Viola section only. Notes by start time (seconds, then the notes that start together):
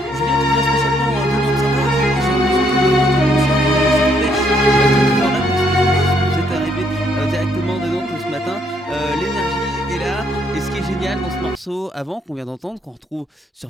0.06 C#4 F4
1.14 C#4 F4
2.20 C4 G#4
3.20 C4 G#4
4.33 C#4 F4
4.85 C4
5.40 A#3 F4
6.52 C4 D#4
7.65 C4
8.03 A#3
8.46 C4
8.85 C#4 F4
9.96 C#4 F4
11.03 C4 G#4